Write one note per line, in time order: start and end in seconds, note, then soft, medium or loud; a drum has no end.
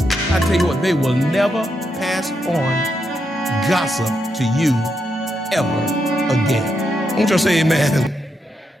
0.00 0.22 A1 medium
0.00 0.41 C#3 medium
0.00 0.11 G3 medium
0.00 0.68 A3 medium
0.00 0.42 B3 medium
0.00 0.43 E4 medium
0.00 0.73 F#4 medium
0.00 0.68 A4 medium
0.00 0.72 E5 loud
0.00 0.71 F#5 medium
0.00 shaker soft
0.11 clap loud
0.11 closed hi-hat medium
0.11 shaker soft
0.29 0.68 E2 medium
0.29 0.41 E4 loud
0.41 0.69 C#3 medium
0.41 0.69 F#3 medium
0.41 0.69 B3 medium
0.41 0.70 E4 loud
0.41 closed hi-hat soft
0.41 low woodblock medium
0.41 shaker medium
0.59 0.67 G3 medium
0.59 closed hi-hat soft
0.59 low woodblock medium
0.59 shaker soft
0.70 5.53 E3 medium
0.70 5.54 F#3 medium
0.70 8.07 A3 medium
0.70 1.89 B3 medium
0.70 5.54 B3 medium
0.70 5.55 E4 medium
0.70 8.07 C#5 medium
0.70 8.07 F#5 medium
0.70 8.07 A5 medium
0.70 shaker soft
1.03 shaker medium
1.21 shaker soft
1.33 shaker soft
1.64 shaker medium
1.82 shaker soft
1.94 2.25 C#4 medium
1.94 shaker soft
2.24 2.54 D4 medium
2.24 shaker medium
2.43 shaker soft
2.54 3.05 E4 loud
2.54 shaker soft
2.85 shaker medium
3.03 shaker soft
3.09 3.17 D4 medium
3.15 4.05 C#4 loud
3.15 shaker soft
3.46 shaker medium
3.64 shaker soft
3.76 shaker soft
4.06 4.62 A3 medium
4.06 shaker medium
4.25 shaker soft
4.37 shaker soft
4.67 shaker medium
4.85 shaker soft
4.97 shaker soft
5.27 shaker medium
5.45 shaker soft
5.55 8.07 E3 medium
5.55 5.74 G3 medium
5.55 8.07 B3 medium
5.55 6.74 D4 loud
5.55 8.07 F#4 medium
5.55 shaker soft
5.59 8.07 E4 medium
5.87 6.04 C#4 medium
5.87 shaker medium
6.05 6.46 C#5 medium
6.05 shaker soft
6.18 shaker soft
6.47 6.58 E4 medium
6.47 shaker medium
6.66 6.76 G3 medium
6.66 shaker soft
6.78 6.95 G3 medium
6.78 7.10 C#4 medium
6.78 shaker soft
7.09 7.40 B3 medium
7.09 shaker medium
7.26 7.38 G3 medium
7.26 shaker soft
7.39 7.69 A3 medium
7.39 shaker soft
7.56 7.68 E4 medium
7.69 7.83 B3 medium
7.69 shaker medium
7.87 7.94 G3 medium
7.87 shaker soft
7.99 8.07 G3 medium
7.99 8.07 C#4 loud
7.99 shaker soft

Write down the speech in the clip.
I tell you what, they will never pass on gossip to you ever again. Won't you say amen?